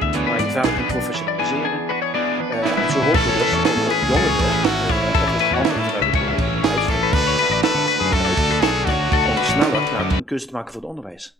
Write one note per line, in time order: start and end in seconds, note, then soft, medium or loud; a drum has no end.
0.00 0.23 D2 medium
0.00 1.13 E3 medium
0.00 0.14 B3 medium
0.00 0.38 D4 medium
0.00 1.68 G#4 medium
0.00 0.15 E5 medium
0.00 kick medium
0.13 0.39 E3 medium
0.13 0.39 B3 medium
0.13 0.63 B3 medium
0.13 0.39 D4 medium
0.13 0.38 G#4 medium
0.13 0.27 C#5 medium
0.13 closed hi-hat medium
0.27 0.39 B4 medium
0.39 0.50 G#2 medium
0.39 0.89 D4 medium
0.39 0.64 D5 medium
0.39 muted overdriven electric guitar stroke soft
0.39 snare soft
0.39 closed hi-hat medium
0.64 0.75 B1 medium
0.64 0.90 E3 medium
0.64 1.12 B3 medium
0.64 0.90 B3 medium
0.64 0.90 D4 medium
0.64 0.78 G#4 medium
0.64 0.89 G#4 medium
0.64 snare loud
0.64 closed hi-hat medium
0.77 0.90 B4 medium
0.77 kick medium
0.89 1.00 B1 medium
0.89 1.12 D4 medium
0.89 1.15 D5 medium
0.89 muted overdriven electric guitar stroke soft
0.89 kick medium
0.89 closed hi-hat medium
1.14 5.14 E3 medium
1.14 1.27 C#5 medium
1.14 muted overdriven electric guitar stroke medium
1.28 1.40 D5 medium
1.38 1.64 E3 medium
1.38 2.14 B3 medium
1.38 1.64 B3 medium
1.38 1.65 D4 medium
1.38 1.64 G#4 medium
1.38 1.65 G#5 medium
1.65 2.39 D4 medium
1.65 1.90 G#4 medium
1.65 muted overdriven electric guitar stroke soft
1.89 2.02 F#4 medium
1.89 2.01 B4 medium
1.89 muted overdriven electric guitar stroke soft
2.02 3.15 G#4 medium
2.02 2.14 C#5 medium
2.14 2.39 E3 medium
2.14 2.40 B3 medium
2.14 2.64 B3 medium
2.14 2.39 D4 medium
2.14 2.39 G#4 loud
2.14 2.41 D5 medium
2.40 2.90 D4 medium
2.40 2.52 B4 medium
2.40 muted overdriven electric guitar stroke medium
2.52 2.77 C#5 medium
2.63 2.90 E3 medium
2.63 3.12 B3 medium
2.63 2.90 B3 medium
2.63 2.90 D4 medium
2.63 3.16 E4 medium
2.63 2.91 G#4 medium
2.63 snare medium
2.77 2.90 B4 medium
2.77 high tom medium
2.89 3.12 D4 medium
2.89 3.02 C#5 medium
2.89 muted overdriven electric guitar stroke soft
2.89 mid tom medium
3.02 3.15 B4 medium
3.02 floor tom medium
3.14 3.36 A1 loud
3.14 4.14 A2 loud
3.14 3.63 E3 loud
3.14 3.43 A3 loud
3.14 3.41 C#4 loud
3.14 3.39 E4 loud
3.14 3.64 A4 loud
3.14 3.27 A4 loud
3.14 kick loud
3.14 crash loud
3.29 3.41 C#5 medium
3.40 3.65 A3 medium
3.40 3.66 C#4 medium
3.40 3.67 E4 medium
3.40 3.53 B4 medium
3.40 ride medium
3.52 3.63 E2 medium
3.52 3.65 C#5 medium
3.64 4.14 E3 medium
3.64 4.16 A3 medium
3.64 4.16 C#4 medium
3.64 3.90 G#4 medium
3.64 3.90 A4 loud
3.64 snare loud
3.64 ride loud
3.68 4.16 E4 medium
3.77 3.88 A2 medium
3.77 snare soft
3.89 4.66 G#4 loud
3.89 4.04 B4 medium
3.89 ride medium
4.02 4.34 C#2 loud
4.02 4.15 G#4 medium
4.14 4.64 A2 loud
4.14 4.63 E3 loud
4.14 4.42 A3 loud
4.14 4.40 C#4 loud
4.14 4.38 E4 loud
4.14 4.28 A4 loud
4.14 kick loud
4.14 ride loud
4.28 4.41 C#5 medium
4.39 4.61 A1 medium
4.39 4.65 A3 medium
4.39 4.65 C#4 medium
4.39 4.67 E4 medium
4.39 4.52 A4 medium
4.39 kick medium
4.39 ride medium
4.52 4.64 B4 medium
4.64 4.85 G#1 loud
4.64 5.14 E3 medium
4.64 4.93 A3 medium
4.64 4.90 C#4 medium
4.64 4.93 F#4 loud
4.64 4.89 A4 medium
4.64 snare loud
4.64 ride loud
4.68 4.88 E4 medium
4.89 5.11 A1 medium
4.89 5.16 A3 medium
4.89 5.16 C#4 medium
4.89 5.17 E4 medium
4.89 5.55 E4 medium
4.89 5.14 C#5 medium
4.89 kick medium
4.89 snare soft
4.89 ride medium
5.15 5.36 A1 medium
5.15 5.64 A2 loud
5.15 5.63 E3 loud
5.15 5.42 A3 loud
5.15 5.39 C#4 loud
5.15 5.37 E4 loud
5.15 5.28 A4 loud
5.15 kick loud
5.15 ride loud
5.28 5.39 C#5 medium
5.39 5.66 A3 medium
5.39 5.65 C#4 medium
5.39 5.66 E4 medium
5.39 5.54 B4 medium
5.39 ride medium
5.51 5.62 E2 medium
5.51 5.64 F#4 medium
5.51 5.78 C#5 medium
5.63 6.14 E3 medium
5.63 6.16 A3 medium
5.63 5.72 E4 medium
5.63 snare loud
5.63 ride loud
5.67 6.16 C#4 medium
5.67 5.81 D4 medium
5.67 6.17 E4 loud
5.76 5.87 A2 medium
5.76 5.89 E4 medium
5.76 6.02 A4 medium
5.76 snare soft
5.89 ride medium
6.01 6.33 C#2 medium
6.01 6.14 E5 medium
6.13 6.64 A2 loud
6.13 6.63 E3 loud
6.13 6.42 A3 loud
6.13 6.40 C#4 loud
6.13 6.28 C#5 medium
6.13 kick loud
6.13 ride loud
6.18 6.38 E4 loud
6.28 6.40 E5 medium
6.38 6.60 A1 medium
6.38 6.65 C#4 medium
6.38 6.66 E4 medium
6.38 6.64 C#5 medium
6.38 kick medium
6.38 ride medium
6.42 6.65 A3 medium
6.63 6.85 G#1 loud
6.63 7.12 E3 medium
6.63 6.92 A3 medium
6.63 6.89 C#4 medium
6.63 6.90 G#4 loud
6.63 snare loud
6.63 ride loud
6.67 6.88 E4 medium
6.78 6.90 D5 medium
6.88 7.10 A1 loud
6.88 7.13 C#4 medium
6.88 7.12 E4 medium
6.88 7.15 A4 loud
6.88 7.01 E5 medium
6.88 kick medium
6.88 snare soft
6.88 ride medium
6.92 7.14 A3 medium
7.03 7.14 B4 medium
7.13 7.34 D2 medium
7.13 7.63 D3 loud
7.13 7.42 A3 loud
7.13 7.40 D4 loud
7.13 7.26 A4 loud
7.13 7.63 B4 loud
7.13 kick loud
7.13 crash loud
7.17 7.39 F#4 loud
7.27 7.39 C#5 medium
7.38 7.64 A3 medium
7.38 7.65 D4 medium
7.38 7.66 F#4 medium
7.38 7.51 B4 medium
7.38 ride medium
7.50 7.61 A1 medium
7.50 7.63 D5 medium
7.63 8.11 D3 medium
7.63 8.12 A3 medium
7.63 8.14 D4 medium
7.63 8.15 F#4 medium
7.63 7.88 A4 medium
7.63 8.14 B4 loud
7.63 snare loud
7.63 ride loud
7.75 7.86 D3 medium
7.75 snare soft
7.88 8.00 B4 medium
7.88 ride medium
8.00 8.33 F#2 medium
8.00 8.13 G#4 medium
8.12 8.61 D3 medium
8.12 8.39 A3 loud
8.12 8.39 D4 loud
8.12 8.37 F#4 loud
8.12 8.25 A4 medium
8.12 8.62 A4 loud
8.12 kick loud
8.12 ride loud
8.25 8.38 C#5 medium
8.37 8.59 D2 medium
8.37 8.62 A3 medium
8.37 8.65 D4 medium
8.37 8.65 F#4 medium
8.37 8.51 A4 medium
8.37 kick medium
8.37 ride medium
8.51 8.63 B4 medium
8.60 8.83 B1 medium
8.60 9.10 D3 medium
8.60 8.89 A3 medium
8.60 8.87 G#4 loud
8.60 8.89 A4 medium
8.60 snare loud
8.60 ride loud
8.65 8.88 D4 medium
8.65 8.86 F#4 medium
8.85 9.09 D2 medium
8.85 9.13 D4 medium
8.85 9.86 F#4 medium
8.85 9.14 F#4 medium
8.85 9.13 C#5 medium
8.85 kick medium
8.85 snare soft
8.85 ride medium
8.90 9.11 A3 medium
9.11 9.33 D2 medium
9.11 9.59 D3 loud
9.11 9.38 A3 loud
9.11 9.37 D4 loud
9.11 9.35 F#4 loud
9.11 9.25 A4 medium
9.11 kick loud
9.11 ride loud
9.26 9.37 C#5 medium
9.36 9.60 A3 medium
9.36 9.62 D4 medium
9.36 9.63 F#4 medium
9.36 9.49 B4 medium
9.36 ride medium
9.49 9.60 A1 medium
9.49 9.74 C#5 medium
9.60 10.08 D3 medium
9.60 10.10 A3 medium
9.60 10.12 D4 loud
9.60 10.13 F#4 medium
9.60 snare loud
9.60 ride loud
9.73 9.84 D3 medium
9.73 10.00 B4 medium
9.73 snare soft
9.87 ride medium
9.98 10.20 F#2 medium
9.98 10.12 D5 medium
10.10 10.20 D3 loud
10.10 10.20 A3 loud
10.10 10.20 D4 loud
10.10 10.20 F#4 loud
10.10 10.20 B4 medium
10.10 kick loud
10.10 ride loud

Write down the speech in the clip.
waar je verder kunt professionaliseren. Eh, en zo hopen we dus om ook jongeren, eh, of ook anderen vanuit het bedrijfsleven, of mensen vanuit de uitkering, om sneller naar een keuze te maken voor het onderwijs.